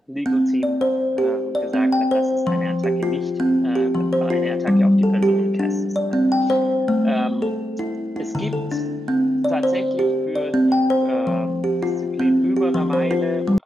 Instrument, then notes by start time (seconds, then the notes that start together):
kalimba
0.26 C4
0.63 D5
0.81 C5
1.18 G4
1.55 D5
1.73 C4
1.92 G5
2.11 C5
2.47 F3
2.84 G4
3.03 F4
3.40 C4
3.75 G4
3.95 F3
4.13 C5
4.30 F4
4.68 G3
5.03 A4
5.23 G4
5.59 D4
5.96 D5
6.13 C4
6.32 G5
6.50 C5
6.88 A3
7.42 A4
7.79 E4
8.16 E4
8.35 D3
8.53 A4
8.71 D4
9.08 C4
9.44 D5
9.63 C5
9.99 G4
10.35 D5
10.54 C4
10.72 G5
10.90 C5
11.27 F3
11.64 G4
11.83 F4
12.20 C4
12.56 G4
12.74 F3
12.93 C5
13.11 F4
13.48 G3